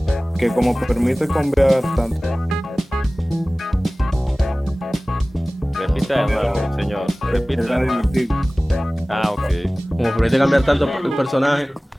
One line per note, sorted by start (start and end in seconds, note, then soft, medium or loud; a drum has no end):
0.07 0.40 E2 loud
0.07 0.27 B3 medium
0.07 0.22 E4 medium
0.07 0.21 G#4 medium
0.07 0.20 C#5 medium
0.07 kick loud
0.07 closed hi-hat loud
0.07 tambourine soft
0.22 muted clean electric guitar stroke soft
0.34 muted clean electric guitar stroke soft
0.34 closed hi-hat medium
0.34 tambourine soft
0.34 muted conga soft
0.34 high conga medium
0.48 0.61 B3 medium
0.48 0.61 E4 medium
0.48 0.62 G#4 medium
0.48 0.62 C#5 medium
0.48 high conga medium
0.61 0.83 C#2 loud
0.61 snare loud
0.61 closed hi-hat medium
0.61 tambourine loud
0.61 muted conga soft
0.75 0.89 B3 medium
0.75 0.89 E4 medium
0.75 0.89 G#4 medium
0.75 0.90 C#5 medium
0.88 kick medium
0.88 closed hi-hat medium
0.88 tambourine medium
0.88 muted conga soft
0.88 high conga soft
0.88 low conga medium
1.02 1.13 F#2 medium
1.02 muted clean electric guitar stroke soft
1.02 snare soft
1.15 muted clean electric guitar stroke soft
1.15 closed hi-hat medium
1.15 tambourine medium
1.15 high conga medium
1.29 1.40 E2 medium
1.29 1.42 B3 medium
1.29 1.43 E4 medium
1.29 1.42 G#4 medium
1.29 1.42 C#5 medium
1.43 closed hi-hat medium
1.43 tambourine medium
1.43 muted conga soft
1.57 1.67 E2 loud
1.57 muted clean electric guitar stroke soft
1.57 kick medium
1.57 high conga medium
1.69 muted clean electric guitar stroke soft
1.69 snare loud
1.69 closed hi-hat loud
1.69 tambourine loud
1.69 muted conga soft
1.83 1.94 E3 medium
1.83 1.96 B3 medium
1.83 1.96 E4 medium
1.83 1.96 G#4 medium
1.83 1.97 C#5 medium
1.83 high conga medium
1.96 kick loud
1.96 open hi-hat medium
1.96 tambourine soft
1.96 muted conga soft
1.96 low conga medium
2.11 2.21 D#2 loud
2.11 muted clean electric guitar stroke soft
2.22 2.56 E2 loud
2.22 2.43 B3 medium
2.22 2.37 E4 medium
2.22 2.36 G#4 medium
2.22 2.36 C#5 loud
2.22 closed hi-hat loud
2.37 muted clean electric guitar stroke soft
2.50 2.60 G#4 loud
2.50 muted clean electric guitar stroke medium
2.50 closed hi-hat medium
2.50 tambourine soft
2.50 high conga medium
2.64 2.76 B3 medium
2.64 2.77 E4 medium
2.64 2.78 G#4 medium
2.64 2.77 C#5 medium
2.64 high conga medium
2.78 muted fingered electric bass stroke soft
2.78 snare loud
2.78 closed hi-hat medium
2.78 tambourine loud
2.78 muted conga soft
2.91 3.02 C#2 medium
2.91 3.04 B3 medium
2.91 3.04 E4 medium
2.91 3.04 G#4 medium
2.91 3.00 G#4 loud
2.91 3.05 C#5 medium
3.04 muted clean electric guitar stroke medium
3.04 kick medium
3.04 closed hi-hat medium
3.04 tambourine medium
3.04 muted conga soft
3.04 high conga soft
3.04 low conga medium
3.18 3.28 E2 medium
3.18 muted clean electric guitar stroke soft
3.18 snare soft
3.30 3.42 E3 loud
3.30 muted clean electric guitar stroke soft
3.30 closed hi-hat medium
3.30 tambourine medium
3.30 high conga medium
3.46 3.56 E2 medium
3.46 muted clean electric guitar stroke soft
3.59 3.78 B3 medium
3.59 3.73 E4 medium
3.59 3.73 G#4 medium
3.59 3.73 D#5 medium
3.59 closed hi-hat medium
3.59 tambourine medium
3.73 3.83 F#2 medium
3.73 muted clean electric guitar stroke soft
3.73 kick medium
3.73 high conga medium
3.85 muted clean electric guitar stroke soft
3.85 snare loud
3.85 closed hi-hat loud
3.85 tambourine loud
3.99 4.09 A#1 medium
3.99 4.11 B3 medium
3.99 4.11 E4 medium
3.99 4.12 G#4 medium
3.99 4.12 C#5 medium
3.99 kick medium
3.99 high conga medium
3.99 low conga medium
4.12 4.27 B1 loud
4.12 kick loud
4.12 open hi-hat medium
4.12 tambourine medium
4.12 low conga medium
4.27 4.37 C2 medium
4.27 muted clean electric guitar stroke soft
4.27 kick medium
4.27 snare soft
4.39 4.71 C#2 loud
4.39 4.58 B3 medium
4.39 4.55 E4 medium
4.39 4.54 G#4 medium
4.39 4.53 C#5 loud
4.39 kick loud
4.39 closed hi-hat loud
4.39 tambourine soft
4.39 muted conga soft
4.54 muted clean electric guitar stroke soft
4.66 muted clean electric guitar stroke soft
4.66 closed hi-hat medium
4.66 tambourine soft
4.66 muted conga soft
4.66 high conga medium
4.81 4.92 B3 medium
4.81 4.92 E4 medium
4.81 4.93 G#4 medium
4.81 4.93 C#5 medium
4.81 high conga medium
4.93 muted fingered electric bass stroke soft
4.93 snare loud
4.93 closed hi-hat medium
4.93 tambourine loud
5.07 5.17 B1 medium
5.07 5.19 B3 medium
5.07 5.20 E4 medium
5.07 5.20 G#4 medium
5.07 5.20 C#5 medium
5.20 muted clean electric guitar stroke medium
5.20 kick medium
5.20 closed hi-hat medium
5.20 tambourine medium
5.20 high conga soft
5.20 low conga medium
5.34 5.44 E2 medium
5.34 muted clean electric guitar stroke soft
5.34 snare soft
5.46 muted clean electric guitar stroke soft
5.46 closed hi-hat medium
5.46 tambourine medium
5.46 muted conga soft
5.46 high conga medium
5.62 5.71 C#2 medium
5.62 muted clean electric guitar stroke soft
5.73 5.93 B3 medium
5.73 5.89 E4 medium
5.73 5.88 G#4 medium
5.73 5.88 D#5 medium
5.73 closed hi-hat medium
5.73 tambourine medium
5.73 muted conga soft
5.88 5.98 C#2 medium
5.88 muted clean electric guitar stroke soft
5.88 kick medium
5.88 high conga medium
5.99 muted clean electric guitar stroke soft
5.99 snare loud
5.99 closed hi-hat loud
5.99 tambourine loud
5.99 muted conga soft
6.15 6.25 C#3 medium
6.15 6.28 B3 medium
6.15 6.28 E4 medium
6.15 6.29 G#4 medium
6.15 6.29 C#5 medium
6.15 high conga medium
6.28 kick medium
6.28 open hi-hat medium
6.28 tambourine medium
6.28 muted conga soft
6.28 low conga medium
6.42 6.52 C2 medium
6.42 muted clean electric guitar stroke soft
6.42 snare soft
6.54 6.87 C#2 loud
6.54 6.74 B3 medium
6.54 6.68 E4 medium
6.54 6.68 G#4 medium
6.54 6.67 C#5 loud
6.54 closed hi-hat loud
6.54 tambourine soft
6.54 muted conga soft
6.68 muted clean electric guitar stroke medium
6.81 muted clean electric guitar stroke medium
6.81 closed hi-hat medium
6.81 tambourine soft
6.81 muted conga soft
6.81 high conga medium
6.95 7.07 B3 medium
6.95 7.07 E4 medium
6.95 7.07 G#4 medium
6.95 7.07 C#5 medium
6.95 high conga medium
7.08 muted fingered electric bass stroke soft
7.08 snare loud
7.08 closed hi-hat medium
7.08 tambourine loud
7.21 7.33 B1 medium
7.21 7.33 B3 medium
7.21 7.34 E4 medium
7.21 7.34 G#4 medium
7.21 7.34 C#5 medium
7.35 kick medium
7.35 closed hi-hat medium
7.35 tambourine medium
7.35 high conga soft
7.35 low conga medium
7.49 7.59 E2 medium
7.49 muted clean electric guitar stroke soft
7.49 snare soft
7.61 muted clean electric guitar stroke soft
7.61 closed hi-hat medium
7.61 tambourine medium
7.61 high conga medium
7.76 7.86 C#2 medium
7.76 muted clean electric guitar stroke soft
7.88 8.08 B3 medium
7.88 8.03 E4 medium
7.88 8.03 G#4 medium
7.88 8.03 D#5 medium
7.88 closed hi-hat medium
7.88 tambourine medium
8.03 8.13 C#2 medium
8.03 muted clean electric guitar stroke soft
8.03 kick medium
8.03 high conga medium
8.14 muted clean electric guitar stroke soft
8.14 snare loud
8.14 closed hi-hat medium
8.14 tambourine loud
8.14 muted conga soft
8.30 8.40 C#3 loud
8.30 8.43 B3 medium
8.30 8.43 E4 medium
8.30 8.44 G#4 medium
8.30 8.44 C#5 medium
8.30 kick medium
8.30 high conga medium
8.43 kick loud
8.43 open hi-hat medium
8.43 tambourine medium
8.43 low conga medium
8.57 8.67 D#2 medium
8.57 muted clean electric guitar stroke soft
8.57 kick medium
8.70 9.02 E2 loud
8.70 8.89 B3 loud
8.70 8.85 E4 loud
8.70 8.84 G#4 medium
8.70 8.83 C#5 loud
8.70 kick loud
8.70 closed hi-hat loud
8.70 tambourine soft
8.85 muted clean electric guitar stroke soft
8.96 muted clean electric guitar stroke soft
8.96 closed hi-hat medium
8.96 tambourine soft
8.96 high conga medium
9.11 9.22 B3 medium
9.11 9.23 E4 medium
9.11 9.23 G#4 medium
9.11 9.23 C#5 medium
9.11 high conga medium
9.23 muted fingered electric bass stroke soft
9.23 snare medium
9.23 closed hi-hat medium
9.23 tambourine loud
9.23 muted conga soft
9.37 9.47 C#2 medium
9.37 9.49 B3 medium
9.37 9.50 E4 medium
9.37 9.51 G#4 medium
9.37 9.50 C#5 medium
9.50 kick medium
9.50 closed hi-hat medium
9.50 tambourine medium
9.50 high conga medium
9.50 low conga medium
9.64 9.74 F#2 loud
9.64 muted clean electric guitar stroke soft
9.64 snare soft
9.76 muted clean electric guitar stroke soft
9.76 closed hi-hat medium
9.76 tambourine medium
9.76 muted conga soft
9.76 high conga medium
9.91 10.01 E2 loud
9.91 muted clean electric guitar stroke soft
10.04 10.23 B3 medium
10.04 10.18 E4 medium
10.04 10.18 G#4 medium
10.04 10.18 D#5 medium
10.04 closed hi-hat medium
10.04 tambourine medium
10.19 10.29 E2 medium
10.19 muted clean electric guitar stroke soft
10.19 kick medium
10.19 high conga medium
10.29 muted clean electric guitar stroke soft
10.29 snare loud
10.29 closed hi-hat loud
10.29 tambourine loud
10.44 10.55 E3 medium
10.44 10.57 B3 medium
10.44 10.57 E4 medium
10.44 10.58 G#4 medium
10.44 10.58 C#5 medium
10.44 high conga medium
10.58 kick loud
10.58 open hi-hat medium
10.58 tambourine medium
10.58 muted conga soft
10.58 low conga medium
10.72 10.82 D#2 medium
10.72 muted clean electric guitar stroke soft
10.72 snare soft
10.85 11.04 B3 medium
10.85 10.99 E4 medium
10.85 10.99 G#4 medium
10.85 10.99 C#5 loud
11.00 muted clean electric guitar stroke soft
11.11 11.20 G#4 medium
11.11 muted clean electric guitar stroke soft
11.26 11.37 B3 medium
11.26 11.38 E4 medium
11.26 11.38 G#4 medium
11.26 11.39 C#5 medium
11.38 muted clean electric guitar stroke soft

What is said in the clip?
Que como permite cambiar tanto. Repita de nuevo, señor. Repita era de nuevo. divertido. Ah, ok. Como permite cambiar tanto el personaje,